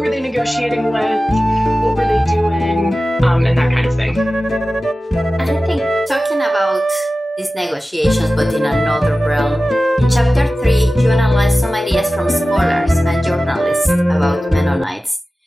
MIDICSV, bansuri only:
0, 0, Header, 1, 2, 480
1, 0, Start_track
1, 0, Tempo, 636943
1, 255, Time_signature, 6, 3, 24, 8
1, 4095, Tempo, 647948
1, 11061, End_track
2, 0, Start_track
2, 0, Title_t, "Bansuri"
2, 0, Program_c, 0, 73
2, 23, Note_on_c, 0, 69, 55
2, 63, Note_off_c, 0, 69, 0
2, 283, Note_on_c, 0, 77, 86
2, 327, Note_off_c, 0, 77, 0
2, 337, Note_on_c, 0, 77, 54
2, 384, Note_off_c, 0, 77, 0
2, 401, Note_on_c, 0, 77, 74
2, 447, Note_off_c, 0, 77, 0
2, 463, Note_on_c, 0, 77, 51
2, 509, Note_off_c, 0, 77, 0
2, 513, Note_on_c, 0, 77, 59
2, 559, Note_off_c, 0, 77, 0
2, 572, Note_on_c, 0, 77, 57
2, 615, Note_off_c, 0, 77, 0
2, 625, Note_on_c, 0, 77, 60
2, 669, Note_off_c, 0, 77, 0
2, 691, Note_on_c, 0, 77, 59
2, 764, Note_on_c, 0, 79, 78
2, 775, Note_off_c, 0, 77, 0
2, 1000, Note_on_c, 0, 81, 85
2, 1011, Note_off_c, 0, 79, 0
2, 1475, Note_off_c, 0, 81, 0
2, 1480, Note_on_c, 0, 79, 83
2, 1686, Note_off_c, 0, 79, 0
2, 1712, Note_on_c, 0, 80, 79
2, 1760, Note_off_c, 0, 80, 0
2, 1778, Note_on_c, 0, 80, 67
2, 1821, Note_off_c, 0, 80, 0
2, 1825, Note_on_c, 0, 80, 69
2, 1878, Note_off_c, 0, 80, 0
2, 1890, Note_on_c, 0, 80, 50
2, 1941, Note_off_c, 0, 80, 0
2, 1958, Note_on_c, 0, 80, 66
2, 2001, Note_off_c, 0, 80, 0
2, 2015, Note_on_c, 0, 80, 64
2, 2056, Note_off_c, 0, 80, 0
2, 2071, Note_on_c, 0, 80, 64
2, 2111, Note_off_c, 0, 80, 0
2, 2137, Note_on_c, 0, 80, 62
2, 2172, Note_off_c, 0, 80, 0
2, 2195, Note_on_c, 0, 76, 73
2, 2402, Note_off_c, 0, 76, 0
2, 2421, Note_on_c, 0, 71, 77
2, 2474, Note_off_c, 0, 71, 0
2, 2488, Note_on_c, 0, 71, 52
2, 2538, Note_off_c, 0, 71, 0
2, 2561, Note_on_c, 0, 71, 53
2, 2605, Note_off_c, 0, 71, 0
2, 2618, Note_on_c, 0, 71, 45
2, 2665, Note_off_c, 0, 71, 0
2, 2678, Note_on_c, 0, 71, 49
2, 2720, Note_off_c, 0, 71, 0
2, 2733, Note_on_c, 0, 71, 45
2, 2774, Note_off_c, 0, 71, 0
2, 2796, Note_on_c, 0, 71, 47
2, 2833, Note_off_c, 0, 71, 0
2, 2838, Note_on_c, 0, 71, 45
2, 2881, Note_off_c, 0, 71, 0
2, 2887, Note_on_c, 0, 71, 54
2, 2932, Note_off_c, 0, 71, 0
2, 3137, Note_on_c, 0, 73, 81
2, 3192, Note_off_c, 0, 73, 0
2, 3204, Note_on_c, 0, 73, 59
2, 3253, Note_off_c, 0, 73, 0
2, 3257, Note_on_c, 0, 73, 62
2, 3313, Note_off_c, 0, 73, 0
2, 3338, Note_on_c, 0, 73, 54
2, 3385, Note_off_c, 0, 73, 0
2, 3394, Note_on_c, 0, 73, 65
2, 3439, Note_off_c, 0, 73, 0
2, 3468, Note_on_c, 0, 73, 54
2, 3503, Note_off_c, 0, 73, 0
2, 3512, Note_on_c, 0, 73, 68
2, 3552, Note_off_c, 0, 73, 0
2, 3566, Note_on_c, 0, 73, 58
2, 3606, Note_off_c, 0, 73, 0
2, 3647, Note_on_c, 0, 74, 76
2, 3697, Note_off_c, 0, 74, 0
2, 3885, Note_on_c, 0, 76, 83
2, 3928, Note_off_c, 0, 76, 0
2, 3947, Note_on_c, 0, 76, 61
2, 3990, Note_off_c, 0, 76, 0
2, 4006, Note_on_c, 0, 76, 72
2, 4051, Note_off_c, 0, 76, 0
2, 4061, Note_on_c, 0, 76, 62
2, 4109, Note_off_c, 0, 76, 0
2, 4119, Note_on_c, 0, 76, 65
2, 4163, Note_off_c, 0, 76, 0
2, 4177, Note_on_c, 0, 76, 51
2, 4218, Note_off_c, 0, 76, 0
2, 4226, Note_on_c, 0, 76, 58
2, 4270, Note_off_c, 0, 76, 0
2, 4277, Note_on_c, 0, 76, 49
2, 4322, Note_off_c, 0, 76, 0
2, 4360, Note_on_c, 0, 76, 90
2, 4567, Note_off_c, 0, 76, 0
2, 4582, Note_on_c, 0, 74, 77
2, 5771, Note_off_c, 0, 74, 0
2, 6028, Note_on_c, 0, 72, 76
2, 6086, Note_off_c, 0, 72, 0
2, 6108, Note_on_c, 0, 72, 60
2, 6149, Note_off_c, 0, 72, 0
2, 6153, Note_on_c, 0, 72, 67
2, 6204, Note_off_c, 0, 72, 0
2, 6208, Note_on_c, 0, 72, 49
2, 6268, Note_off_c, 0, 72, 0
2, 6271, Note_on_c, 0, 72, 65
2, 6326, Note_off_c, 0, 72, 0
2, 6335, Note_on_c, 0, 72, 58
2, 6377, Note_off_c, 0, 72, 0
2, 6382, Note_on_c, 0, 72, 70
2, 6430, Note_off_c, 0, 72, 0
2, 6434, Note_on_c, 0, 72, 59
2, 6488, Note_off_c, 0, 72, 0
2, 6514, Note_on_c, 0, 76, 83
2, 6731, Note_off_c, 0, 76, 0
2, 6745, Note_on_c, 0, 74, 81
2, 6804, Note_off_c, 0, 74, 0
2, 6813, Note_on_c, 0, 74, 54
2, 6869, Note_off_c, 0, 74, 0
2, 6880, Note_on_c, 0, 74, 65
2, 6933, Note_off_c, 0, 74, 0
2, 6949, Note_on_c, 0, 74, 58
2, 6996, Note_off_c, 0, 74, 0
2, 7000, Note_on_c, 0, 74, 65
2, 7050, Note_off_c, 0, 74, 0
2, 7058, Note_on_c, 0, 74, 54
2, 7101, Note_off_c, 0, 74, 0
2, 7106, Note_on_c, 0, 74, 61
2, 7156, Note_off_c, 0, 74, 0
2, 7168, Note_on_c, 0, 74, 64
2, 7255, Note_on_c, 0, 72, 79
2, 7266, Note_off_c, 0, 74, 0
2, 7476, Note_off_c, 0, 72, 0
2, 7491, Note_on_c, 0, 71, 65
2, 7537, Note_off_c, 0, 71, 0
2, 7552, Note_on_c, 0, 71, 48
2, 7598, Note_off_c, 0, 71, 0
2, 7608, Note_on_c, 0, 71, 61
2, 7657, Note_off_c, 0, 71, 0
2, 7663, Note_on_c, 0, 71, 43
2, 7715, Note_off_c, 0, 71, 0
2, 7739, Note_on_c, 0, 71, 44
2, 7778, Note_off_c, 0, 71, 0
2, 7794, Note_on_c, 0, 71, 42
2, 7832, Note_off_c, 0, 71, 0
2, 7836, Note_on_c, 0, 71, 47
2, 7880, Note_off_c, 0, 71, 0
2, 7893, Note_on_c, 0, 71, 44
2, 7935, Note_off_c, 0, 71, 0
2, 7958, Note_on_c, 0, 71, 51
2, 7995, Note_off_c, 0, 71, 0
2, 8012, Note_on_c, 0, 71, 40
2, 8049, Note_off_c, 0, 71, 0
2, 8067, Note_on_c, 0, 71, 54
2, 8103, Note_off_c, 0, 71, 0
2, 8118, Note_on_c, 0, 71, 43
2, 8156, Note_off_c, 0, 71, 0
2, 8180, Note_on_c, 0, 71, 53
2, 8216, Note_off_c, 0, 71, 0
2, 8235, Note_on_c, 0, 71, 48
2, 8276, Note_off_c, 0, 71, 0
2, 8290, Note_on_c, 0, 71, 53
2, 8334, Note_off_c, 0, 71, 0
2, 8357, Note_on_c, 0, 71, 51
2, 8398, Note_off_c, 0, 71, 0
2, 8907, Note_on_c, 0, 74, 83
2, 8958, Note_off_c, 0, 74, 0
2, 8979, Note_on_c, 0, 74, 63
2, 9025, Note_off_c, 0, 74, 0
2, 9037, Note_on_c, 0, 74, 67
2, 9085, Note_off_c, 0, 74, 0
2, 9092, Note_on_c, 0, 74, 61
2, 9136, Note_off_c, 0, 74, 0
2, 9141, Note_on_c, 0, 74, 64
2, 9192, Note_off_c, 0, 74, 0
2, 9197, Note_on_c, 0, 74, 65
2, 9246, Note_off_c, 0, 74, 0
2, 9254, Note_on_c, 0, 74, 66
2, 9292, Note_off_c, 0, 74, 0
2, 9296, Note_on_c, 0, 74, 77
2, 9383, Note_on_c, 0, 77, 90
2, 9395, Note_off_c, 0, 74, 0
2, 9606, Note_off_c, 0, 77, 0
2, 9611, Note_on_c, 0, 76, 85
2, 9661, Note_off_c, 0, 76, 0
2, 9665, Note_on_c, 0, 76, 66
2, 9726, Note_off_c, 0, 76, 0
2, 9732, Note_on_c, 0, 76, 78
2, 9790, Note_off_c, 0, 76, 0
2, 9799, Note_on_c, 0, 76, 64
2, 9854, Note_off_c, 0, 76, 0
2, 9872, Note_on_c, 0, 76, 66
2, 9917, Note_off_c, 0, 76, 0
2, 9925, Note_on_c, 0, 76, 53
2, 9970, Note_off_c, 0, 76, 0
2, 9976, Note_on_c, 0, 76, 61
2, 10023, Note_off_c, 0, 76, 0
2, 10040, Note_on_c, 0, 76, 51
2, 10082, Note_off_c, 0, 76, 0
2, 10120, Note_on_c, 0, 74, 80
2, 10327, Note_off_c, 0, 74, 0
2, 10347, Note_on_c, 0, 72, 67
2, 10398, Note_off_c, 0, 72, 0
2, 10420, Note_on_c, 0, 72, 48
2, 10465, Note_off_c, 0, 72, 0
2, 10472, Note_on_c, 0, 72, 52
2, 10522, Note_off_c, 0, 72, 0
2, 10543, Note_on_c, 0, 72, 40
2, 10589, Note_off_c, 0, 72, 0
2, 10593, Note_on_c, 0, 72, 48
2, 10639, Note_off_c, 0, 72, 0
2, 10655, Note_on_c, 0, 72, 41
2, 10697, Note_off_c, 0, 72, 0
2, 10704, Note_on_c, 0, 72, 47
2, 10749, Note_off_c, 0, 72, 0
2, 10758, Note_on_c, 0, 72, 42
2, 10803, Note_off_c, 0, 72, 0
2, 10813, Note_on_c, 0, 72, 48
2, 10846, Note_off_c, 0, 72, 0
2, 10850, Note_on_c, 0, 72, 43
2, 10903, Note_off_c, 0, 72, 0
2, 10907, Note_on_c, 0, 72, 48
2, 10956, Note_off_c, 0, 72, 0
2, 10961, Note_on_c, 0, 72, 43
2, 11013, Note_off_c, 0, 72, 0
2, 11021, Note_on_c, 0, 72, 51
2, 11061, Note_off_c, 0, 72, 0
2, 11061, End_track
0, 0, End_of_file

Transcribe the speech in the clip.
were they negotiating with? What were they doing? Um, and that kind of thing. And I think talking about these negotiations, but in another realm, in chapter three, you analyze some ideas from scholars and journalists about Mennonites.